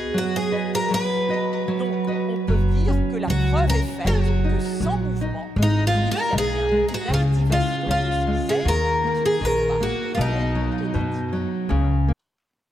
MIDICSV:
0, 0, Header, 1, 4, 480
1, 0, Start_track
1, 0, Key_signature, 6, "major"
1, 0, Tempo, 780234
1, 558, Time_signature, 2, 2, 24, 8
1, 2490, Tempo, 765306
1, 7561, End_track
2, 0, Start_track
2, 0, Title_t, "Twelve-string acoustic guitar"
2, 0, Program_c, 0, 25
2, 0, Note_on_c, 0, 68, 85
2, 104, Note_off_c, 0, 68, 0
2, 111, Note_on_c, 0, 66, 91
2, 219, Note_off_c, 0, 66, 0
2, 222, Note_on_c, 0, 68, 88
2, 433, Note_off_c, 0, 68, 0
2, 461, Note_on_c, 0, 70, 95
2, 572, Note_off_c, 0, 70, 0
2, 578, Note_on_c, 0, 71, 98
2, 1266, Note_off_c, 0, 71, 0
2, 2030, Note_on_c, 0, 66, 88
2, 2245, Note_off_c, 0, 66, 0
2, 2273, Note_on_c, 0, 70, 99
2, 2335, Note_off_c, 0, 70, 0
2, 2505, Note_on_c, 0, 66, 83
2, 3192, Note_off_c, 0, 66, 0
2, 3479, Note_on_c, 0, 63, 98
2, 3610, Note_off_c, 0, 63, 0
2, 3633, Note_on_c, 0, 65, 92
2, 3767, Note_off_c, 0, 65, 0
2, 3786, Note_on_c, 0, 70, 98
2, 3923, Note_off_c, 0, 70, 0
2, 3953, Note_on_c, 0, 68, 98
2, 4243, Note_off_c, 0, 68, 0
2, 4270, Note_on_c, 0, 68, 66
2, 4289, Note_off_c, 0, 68, 0
2, 4305, Note_on_c, 0, 66, 83
2, 4404, Note_off_c, 0, 66, 0
2, 4427, Note_on_c, 0, 65, 92
2, 4466, Note_off_c, 0, 65, 0
2, 4669, Note_on_c, 0, 65, 83
2, 4903, Note_off_c, 0, 65, 0
2, 4911, Note_on_c, 0, 65, 84
2, 5276, Note_off_c, 0, 65, 0
2, 5277, Note_on_c, 0, 68, 73
2, 5390, Note_off_c, 0, 68, 0
2, 5398, Note_on_c, 0, 70, 91
2, 5754, Note_off_c, 0, 70, 0
2, 5756, Note_on_c, 0, 68, 82
2, 5878, Note_off_c, 0, 68, 0
2, 5878, Note_on_c, 0, 70, 88
2, 6108, Note_off_c, 0, 70, 0
2, 6115, Note_on_c, 0, 66, 80
2, 6310, Note_off_c, 0, 66, 0
2, 6315, Note_on_c, 0, 65, 53
2, 6349, Note_off_c, 0, 65, 0
2, 6355, Note_on_c, 0, 63, 75
2, 7039, Note_off_c, 0, 63, 0
2, 7561, End_track
3, 0, Start_track
3, 0, Title_t, "Nylon-string guitar"
3, 0, Program_c, 1, 24
3, 0, Note_on_c, 1, 59, 67
3, 0, Note_on_c, 1, 66, 52
3, 0, Note_on_c, 1, 71, 44
3, 0, Note_on_c, 1, 75, 59
3, 71, Note_off_c, 1, 59, 0
3, 87, Note_on_c, 1, 54, 70
3, 226, Note_off_c, 1, 66, 0
3, 227, Note_off_c, 1, 71, 0
3, 229, Note_off_c, 1, 75, 0
3, 317, Note_on_c, 1, 66, 53
3, 321, Note_on_c, 1, 71, 50
3, 322, Note_on_c, 1, 75, 60
3, 544, Note_off_c, 1, 54, 0
3, 557, Note_on_c, 1, 54, 66
3, 699, Note_off_c, 1, 66, 0
3, 700, Note_off_c, 1, 71, 0
3, 702, Note_off_c, 1, 75, 0
3, 792, Note_on_c, 1, 66, 48
3, 797, Note_on_c, 1, 71, 40
3, 802, Note_on_c, 1, 75, 47
3, 1023, Note_off_c, 1, 54, 0
3, 1033, Note_on_c, 1, 54, 66
3, 1181, Note_off_c, 1, 66, 0
3, 1184, Note_off_c, 1, 71, 0
3, 1185, Note_off_c, 1, 75, 0
3, 1274, Note_on_c, 1, 66, 44
3, 1277, Note_on_c, 1, 71, 40
3, 1281, Note_on_c, 1, 75, 50
3, 1471, Note_off_c, 1, 66, 0
3, 1474, Note_off_c, 1, 71, 0
3, 1475, Note_off_c, 1, 75, 0
3, 1507, Note_off_c, 1, 54, 0
3, 1526, Note_on_c, 1, 54, 64
3, 1772, Note_on_c, 1, 61, 51
3, 2005, Note_off_c, 1, 61, 0
3, 2011, Note_off_c, 1, 54, 0
3, 2018, Note_on_c, 1, 54, 57
3, 2249, Note_off_c, 1, 54, 0
3, 2260, Note_on_c, 1, 61, 52
3, 2488, Note_off_c, 1, 61, 0
3, 2497, Note_on_c, 1, 54, 65
3, 2739, Note_on_c, 1, 63, 51
3, 2968, Note_off_c, 1, 54, 0
3, 2968, Note_off_c, 1, 63, 0
3, 2976, Note_on_c, 1, 54, 60
3, 3205, Note_off_c, 1, 54, 0
3, 3221, Note_on_c, 1, 63, 59
3, 3445, Note_off_c, 1, 63, 0
3, 3452, Note_on_c, 1, 56, 68
3, 3675, Note_off_c, 1, 56, 0
3, 3683, Note_on_c, 1, 56, 54
3, 3910, Note_off_c, 1, 56, 0
3, 3918, Note_on_c, 1, 56, 56
3, 4151, Note_off_c, 1, 56, 0
3, 4163, Note_on_c, 1, 56, 55
3, 4393, Note_off_c, 1, 56, 0
3, 4404, Note_on_c, 1, 49, 67
3, 4653, Note_on_c, 1, 56, 49
3, 4884, Note_off_c, 1, 56, 0
3, 4895, Note_on_c, 1, 61, 51
3, 5128, Note_off_c, 1, 61, 0
3, 5139, Note_on_c, 1, 56, 47
3, 5351, Note_off_c, 1, 49, 0
3, 5371, Note_off_c, 1, 56, 0
3, 5378, Note_on_c, 1, 51, 60
3, 5621, Note_on_c, 1, 58, 49
3, 5847, Note_off_c, 1, 51, 0
3, 5852, Note_off_c, 1, 58, 0
3, 5854, Note_on_c, 1, 51, 56
3, 6089, Note_off_c, 1, 51, 0
3, 6101, Note_on_c, 1, 58, 51
3, 6330, Note_on_c, 1, 47, 65
3, 6334, Note_off_c, 1, 58, 0
3, 6569, Note_on_c, 1, 54, 52
3, 6805, Note_off_c, 1, 47, 0
3, 6806, Note_off_c, 1, 54, 0
3, 6812, Note_on_c, 1, 47, 60
3, 7045, Note_off_c, 1, 47, 0
3, 7055, Note_on_c, 1, 54, 57
3, 7284, Note_on_c, 1, 49, 73
3, 7286, Note_off_c, 1, 54, 0
3, 7531, Note_on_c, 1, 58, 53
3, 7561, Note_off_c, 1, 49, 0
3, 7561, Note_off_c, 1, 58, 0
3, 7561, End_track
4, 0, Start_track
4, 0, Title_t, "Upright bass"
4, 0, Program_c, 2, 32
4, 0, Note_on_c, 2, 35, 104
4, 93, Note_off_c, 2, 35, 0
4, 93, Note_on_c, 2, 42, 92
4, 558, Note_off_c, 2, 42, 0
4, 558, Note_on_c, 2, 35, 104
4, 1037, Note_off_c, 2, 35, 0
4, 1037, Note_on_c, 2, 32, 80
4, 1353, Note_off_c, 2, 32, 0
4, 1526, Note_on_c, 2, 30, 86
4, 1842, Note_off_c, 2, 30, 0
4, 2015, Note_on_c, 2, 37, 88
4, 2326, Note_off_c, 2, 37, 0
4, 2490, Note_on_c, 2, 30, 91
4, 2803, Note_off_c, 2, 30, 0
4, 2964, Note_on_c, 2, 34, 92
4, 3275, Note_off_c, 2, 34, 0
4, 3440, Note_on_c, 2, 32, 103
4, 3750, Note_off_c, 2, 32, 0
4, 3920, Note_on_c, 2, 35, 86
4, 4231, Note_off_c, 2, 35, 0
4, 4396, Note_on_c, 2, 37, 88
4, 4713, Note_off_c, 2, 37, 0
4, 4884, Note_on_c, 2, 37, 80
4, 5202, Note_off_c, 2, 37, 0
4, 5378, Note_on_c, 2, 39, 87
4, 5690, Note_off_c, 2, 39, 0
4, 5854, Note_on_c, 2, 34, 79
4, 6169, Note_off_c, 2, 34, 0
4, 6333, Note_on_c, 2, 35, 95
4, 6647, Note_off_c, 2, 35, 0
4, 6816, Note_on_c, 2, 42, 86
4, 7125, Note_off_c, 2, 42, 0
4, 7292, Note_on_c, 2, 37, 102
4, 7561, Note_off_c, 2, 37, 0
4, 7561, End_track
0, 0, End_of_file